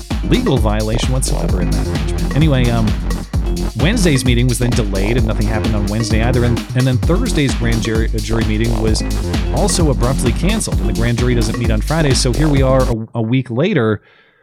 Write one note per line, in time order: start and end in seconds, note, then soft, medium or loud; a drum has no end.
0.01 tambourine soft
0.10 kick loud
0.10 snare loud
0.10 closed hi-hat medium
0.10 tambourine soft
0.23 0.44 F1 loud
0.23 0.39 D#4 medium
0.23 tambourine soft
0.33 closed hi-hat medium
0.33 open hi-hat loud
0.33 tambourine medium
0.46 0.53 D#4 medium
0.46 cross-stick medium
0.46 closed hi-hat soft
0.46 tambourine soft
0.56 0.65 D#4 medium
0.56 kick loud
0.56 closed hi-hat medium
0.56 tambourine soft
0.69 closed hi-hat soft
0.69 tambourine soft
0.80 closed hi-hat medium
0.80 open hi-hat loud
0.80 tambourine medium
0.92 1.01 D#1 loud
0.92 closed hi-hat soft
0.92 tambourine soft
1.03 kick loud
1.03 snare loud
1.03 closed hi-hat medium
1.03 tambourine soft
1.15 closed hi-hat soft
1.15 tambourine soft
1.26 1.60 F1 medium
1.26 closed hi-hat medium
1.26 open hi-hat loud
1.26 tambourine medium
1.39 closed hi-hat medium
1.39 closed hi-hat soft
1.39 tambourine soft
1.49 kick loud
1.49 closed hi-hat medium
1.49 tambourine soft
1.62 1.83 G#1 loud
1.62 1.68 C4 medium
1.62 closed hi-hat soft
1.62 tambourine soft
1.71 1.80 C4 medium
1.71 closed hi-hat medium
1.71 open hi-hat loud
1.71 tambourine medium
1.85 2.17 F2 medium
1.85 tambourine soft
1.95 kick loud
1.95 snare loud
1.95 closed hi-hat medium
1.95 tambourine soft
2.08 2.14 F4 medium
2.08 tambourine soft
2.18 2.52 F1 loud
2.18 2.26 F4 medium
2.18 closed hi-hat medium
2.18 open hi-hat loud
2.18 tambourine medium
2.31 cross-stick medium
2.31 open hi-hat medium
2.31 tambourine soft
2.41 kick loud
2.41 closed hi-hat medium
2.41 tambourine soft
2.54 2.86 F1 loud
2.54 closed hi-hat soft
2.54 tambourine soft
2.64 closed hi-hat medium
2.64 open hi-hat loud
2.64 tambourine medium
2.76 snare soft
2.76 closed hi-hat medium
2.76 tambourine soft
2.87 2.98 F1 loud
2.87 kick loud
2.87 snare loud
2.87 closed hi-hat loud
2.87 closed hi-hat medium
2.87 tambourine soft
3.00 3.21 F1 loud
3.00 closed hi-hat soft
3.00 tambourine soft
3.10 cross-stick medium
3.10 closed hi-hat medium
3.10 open hi-hat loud
3.10 tambourine medium
3.23 closed hi-hat medium
3.23 tambourine soft
3.33 3.67 F1 loud
3.33 kick loud
3.33 closed hi-hat medium
3.33 tambourine soft
3.46 3.53 F4 loud
3.46 closed hi-hat soft
3.46 tambourine soft
3.57 3.65 F4 medium
3.57 closed hi-hat medium
3.57 open hi-hat loud
3.57 tambourine medium
3.70 tambourine soft
3.79 kick loud
3.79 snare loud
3.79 closed hi-hat medium
3.79 tambourine soft
3.92 4.13 F1 loud
3.92 4.09 D#4 medium
3.92 tambourine soft
4.02 closed hi-hat medium
4.02 open hi-hat loud
4.02 tambourine medium
4.15 4.22 C4 medium
4.15 cross-stick medium
4.15 closed hi-hat soft
4.15 tambourine soft
4.25 4.34 C4 medium
4.25 kick loud
4.25 closed hi-hat medium
4.25 tambourine soft
4.38 closed hi-hat soft
4.38 tambourine soft
4.49 closed hi-hat medium
4.49 open hi-hat loud
4.49 tambourine medium
4.61 4.70 D#1 loud
4.61 4.68 C4 medium
4.61 closed hi-hat medium
4.61 tambourine soft
4.71 4.80 C4 medium
4.71 kick loud
4.71 snare loud
4.71 closed hi-hat loud
4.71 closed hi-hat medium
4.71 tambourine soft
4.85 closed hi-hat soft
4.85 tambourine soft
4.95 5.29 F1 loud
4.95 closed hi-hat medium
4.95 open hi-hat loud
4.95 tambourine medium
5.08 closed hi-hat medium
5.08 closed hi-hat soft
5.08 tambourine soft
5.18 kick loud
5.18 closed hi-hat medium
5.18 tambourine soft
5.31 5.52 G#1 loud
5.31 closed hi-hat soft
5.31 tambourine soft
5.41 closed hi-hat medium
5.41 open hi-hat loud
5.41 tambourine medium
5.54 5.86 F2 loud
5.54 5.70 C4 medium
5.54 closed hi-hat soft
5.54 tambourine soft
5.64 kick loud
5.64 snare loud
5.64 closed hi-hat medium
5.64 tambourine soft
5.77 closed hi-hat soft
5.77 tambourine soft
5.87 closed hi-hat medium
5.87 open hi-hat loud
5.87 tambourine medium
6.00 6.64 D#4 medium
6.00 cross-stick medium
6.00 open hi-hat medium
6.00 tambourine soft
6.10 6.55 F2 loud
6.10 kick loud
6.10 closed hi-hat medium
6.10 tambourine soft
6.23 closed hi-hat soft
6.23 tambourine soft
6.33 kick medium
6.33 closed hi-hat medium
6.33 open hi-hat loud
6.33 high tom medium
6.33 tambourine medium
6.46 snare soft
6.46 closed hi-hat medium
6.46 tambourine soft
6.57 snare loud
6.57 closed hi-hat medium
6.57 closed hi-hat loud
6.57 tambourine soft
6.69 closed hi-hat soft
6.69 mid tom medium
6.69 tambourine soft
6.80 cross-stick medium
6.80 closed hi-hat medium
6.80 open hi-hat loud
6.80 tambourine medium
6.92 closed hi-hat medium
6.92 mid tom medium
6.92 tambourine soft
7.03 7.36 F1 loud
7.03 kick loud
7.03 closed hi-hat medium
7.03 closed hi-hat loud
7.03 ride medium
7.03 tambourine soft
7.15 7.22 F4 medium
7.15 closed hi-hat soft
7.15 tambourine soft
7.25 7.34 F4 medium
7.25 closed hi-hat medium
7.25 open hi-hat loud
7.25 ride medium
7.25 tambourine medium
7.39 tambourine soft
7.49 kick loud
7.49 snare loud
7.49 closed hi-hat medium
7.49 ride medium
7.49 tambourine soft
7.61 7.83 F1 loud
7.61 7.78 D#4 medium
7.61 tambourine soft
7.72 closed hi-hat medium
7.72 open hi-hat loud
7.72 ride medium
7.72 tambourine medium
7.85 7.91 D#4 medium
7.85 cross-stick medium
7.85 closed hi-hat soft
7.85 tambourine soft
7.95 8.03 D#4 medium
7.95 kick loud
7.95 closed hi-hat medium
7.95 ride medium
7.95 tambourine soft
8.08 closed hi-hat soft
8.08 tambourine soft
8.18 closed hi-hat medium
8.18 open hi-hat loud
8.18 ride medium
8.18 tambourine medium
8.31 8.39 D#1 loud
8.31 closed hi-hat medium
8.31 tambourine soft
8.41 kick loud
8.41 snare loud
8.41 closed hi-hat medium
8.41 ride medium
8.41 tambourine soft
8.54 closed hi-hat soft
8.54 tambourine soft
8.64 8.98 F1 medium
8.64 closed hi-hat medium
8.64 open hi-hat loud
8.64 ride medium
8.64 tambourine medium
8.77 closed hi-hat medium
8.77 closed hi-hat soft
8.77 tambourine soft
8.87 kick loud
8.87 closed hi-hat medium
8.87 ride medium
8.87 tambourine soft
9.00 9.21 G#1 loud
9.00 9.07 C4 medium
9.00 closed hi-hat soft
9.00 tambourine soft
9.10 closed hi-hat medium
9.10 open hi-hat loud
9.10 ride medium
9.10 tambourine medium
9.23 9.55 F2 loud
9.23 tambourine soft
9.33 kick loud
9.33 snare loud
9.33 closed hi-hat medium
9.33 ride medium
9.33 tambourine soft
9.46 9.53 F4 loud
9.46 tambourine soft
9.57 9.90 F1 loud
9.57 9.65 F4 medium
9.57 closed hi-hat medium
9.57 open hi-hat loud
9.57 ride medium
9.57 tambourine medium
9.69 cross-stick medium
9.69 open hi-hat medium
9.69 tambourine soft
9.79 kick loud
9.79 closed hi-hat medium
9.79 ride medium
9.79 tambourine soft
9.92 10.24 F1 medium
9.92 closed hi-hat soft
9.92 tambourine soft
10.03 closed hi-hat medium
10.03 open hi-hat loud
10.03 ride medium
10.03 tambourine medium
10.15 snare soft
10.15 closed hi-hat medium
10.15 tambourine soft
10.26 10.36 F1 loud
10.26 kick loud
10.26 snare loud
10.26 closed hi-hat medium
10.26 ride medium
10.26 tambourine soft
10.39 10.60 F1 loud
10.39 closed hi-hat soft
10.39 tambourine soft
10.49 cross-stick medium
10.49 closed hi-hat medium
10.49 open hi-hat loud
10.49 ride medium
10.49 tambourine medium
10.62 closed hi-hat medium
10.62 tambourine soft
10.72 11.06 F1 loud
10.72 kick loud
10.72 closed hi-hat medium
10.72 closed hi-hat loud
10.72 ride medium
10.72 tambourine soft
10.84 10.91 F4 medium
10.84 closed hi-hat soft
10.84 tambourine soft
10.95 11.03 F4 medium
10.95 closed hi-hat medium
10.95 open hi-hat loud
10.95 ride medium
10.95 tambourine medium
11.08 tambourine soft
11.18 kick loud
11.18 snare loud
11.18 closed hi-hat medium
11.18 ride medium
11.18 tambourine soft
11.31 11.52 F1 loud
11.31 11.47 D#4 loud
11.31 tambourine soft
11.41 closed hi-hat medium
11.41 open hi-hat loud
11.41 ride medium
11.41 tambourine medium
11.54 11.60 C4 medium
11.54 cross-stick medium
11.54 closed hi-hat soft
11.54 tambourine soft
11.64 11.72 C4 medium
11.64 kick loud
11.64 closed hi-hat medium
11.64 ride medium
11.64 tambourine soft
11.77 closed hi-hat soft
11.77 tambourine soft
11.88 closed hi-hat medium
11.88 open hi-hat loud
11.88 ride medium
11.88 tambourine medium
12.00 12.09 D#1 loud
12.00 12.07 C4 medium
12.00 closed hi-hat medium
12.00 tambourine soft
12.10 12.18 C4 medium
12.10 kick loud
12.10 snare loud
12.10 closed hi-hat loud
12.10 closed hi-hat medium
12.10 ride medium
12.10 tambourine soft
12.23 closed hi-hat soft
12.23 tambourine soft
12.33 12.67 F1 loud
12.33 closed hi-hat medium
12.33 open hi-hat loud
12.33 ride medium
12.33 tambourine medium
12.46 closed hi-hat soft
12.46 closed hi-hat medium
12.46 tambourine soft
12.57 kick loud
12.57 closed hi-hat medium
12.57 ride medium
12.57 tambourine soft
12.69 12.90 G#1 loud
12.69 closed hi-hat soft
12.69 tambourine soft
12.80 closed hi-hat medium
12.80 open hi-hat loud
12.80 ride medium
12.80 tambourine medium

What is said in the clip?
legal violation whatsoever in that arrangement. Anyway, um, Wednesday's meeting was then delayed, and nothing happened on Wednesday either. And and then Thursday's grand jury, uh, jury meeting was also abruptly canceled, and the grand jury doesn't meet on Fridays. So here we are a, a week later.